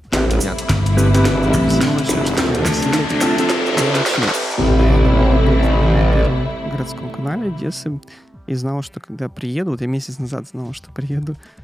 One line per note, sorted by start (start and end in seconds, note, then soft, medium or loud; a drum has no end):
0.12 0.40 A1 medium
0.12 2.35 C3 medium
0.12 2.35 G3 medium
0.12 4.30 A3 medium
0.12 0.24 C4 medium
0.12 2.35 E4 medium
0.12 0.24 E4 medium
0.12 0.24 G4 medium
0.12 0.24 B4 loud
0.12 kick loud
0.12 snare soft
0.12 closed hi-hat medium
0.12 riser medium
0.12 cabasa soft
0.31 closed hi-hat soft
0.31 cabasa soft
0.41 cabasa medium
0.58 closed hi-hat soft
0.58 cabasa soft
0.69 1.24 G1 medium
0.69 kick medium
0.69 snare soft
0.69 closed hi-hat medium
0.69 cabasa soft
0.86 closed hi-hat soft
0.86 cabasa soft
0.97 1.08 C4 medium
0.97 1.08 E4 medium
0.97 1.08 G4 medium
0.97 1.08 B4 loud
0.97 cabasa medium
1.14 2.35 C4 loud
1.14 2.35 E4 medium
1.14 2.35 G4 medium
1.14 2.35 B4 loud
1.14 closed hi-hat medium
1.14 cabasa soft
1.25 1.52 G1 medium
1.25 kick loud
1.25 snare medium
1.25 closed hi-hat medium
1.25 cabasa soft
1.43 cabasa soft
1.54 1.80 A1 medium
1.54 cabasa loud
1.70 closed hi-hat medium
1.70 cabasa soft
1.81 kick medium
1.81 snare medium
1.81 closed hi-hat medium
1.81 cabasa medium
1.98 closed hi-hat soft
1.98 cabasa soft
2.09 2.36 G1 medium
2.09 cabasa loud
2.26 closed hi-hat medium
2.26 cabasa soft
2.38 2.64 D2 medium
2.38 4.32 C3 medium
2.38 4.32 F3 medium
2.38 2.48 C4 medium
2.38 4.32 D4 medium
2.38 2.48 E4 medium
2.38 2.48 F4 medium
2.38 2.48 A4 medium
2.38 kick loud
2.38 snare medium
2.38 closed hi-hat medium
2.38 cabasa medium
2.54 closed hi-hat soft
2.54 cabasa soft
2.65 3.08 D2 loud
2.65 snare medium
2.65 cabasa medium
2.82 closed hi-hat medium
2.82 cabasa soft
2.93 kick medium
2.93 snare medium
2.93 closed hi-hat medium
2.93 cabasa medium
3.09 3.48 D2 medium
3.09 closed hi-hat soft
3.09 cabasa soft
3.21 3.35 C4 medium
3.21 3.35 E4 medium
3.21 3.35 F4 medium
3.21 3.35 A4 medium
3.21 snare medium
3.21 cabasa loud
3.38 3.91 C4 medium
3.38 3.91 E4 medium
3.38 3.91 F4 medium
3.38 3.91 A4 medium
3.38 closed hi-hat medium
3.38 cabasa soft
3.50 4.04 D2 medium
3.50 kick loud
3.50 snare medium
3.50 closed hi-hat medium
3.50 cabasa soft
3.66 cabasa soft
3.78 snare loud
3.78 cabasa loud
3.95 4.02 C4 medium
3.95 4.02 E4 medium
3.95 4.02 F4 medium
3.95 4.02 B4 loud
3.95 snare medium
3.95 closed hi-hat medium
3.95 cabasa soft
4.06 4.32 D2 loud
4.06 kick medium
4.06 snare loud
4.06 closed hi-hat medium
4.06 cabasa medium
4.15 snare medium
4.23 snare medium
4.23 closed hi-hat soft
4.23 cabasa soft
4.28 snare medium
4.33 6.26 A1 loud
4.33 7.62 C3 medium
4.33 7.62 G3 medium
4.33 7.62 A3 medium
4.33 8.33 C4 medium
4.33 7.62 E4 medium
4.33 8.33 E4 medium
4.33 8.33 G4 medium
4.33 8.33 B4 loud
4.33 kick loud
4.33 crash medium
4.33 impact medium
4.33 cabasa loud
4.51 cabasa soft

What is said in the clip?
Так, дякую. Спасибо большое, что пригласили. Я очень рада была быть на Первом городском канале Одессы и знала, что когда приеду, вот я месяц назад знала, что приеду